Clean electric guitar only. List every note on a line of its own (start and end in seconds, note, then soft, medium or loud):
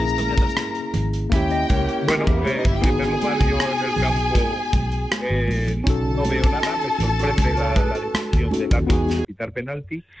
1.32 1.51 C#5 soft
1.32 1.50 E5 medium
1.51 1.69 D#5 medium
1.70 2.07 A#4 medium
1.70 2.06 C#5 medium
2.08 2.26 G4 soft
2.08 2.26 A#4 medium
2.27 2.81 E4 medium
2.27 2.81 G4 medium
7.20 7.56 F#4 medium
7.20 7.56 A4 medium
7.57 7.76 A4 medium
7.57 7.75 C#5 medium
7.76 7.94 G#4 medium
7.76 7.94 B4 medium
7.95 8.86 F#4 soft
7.95 8.86 A4 medium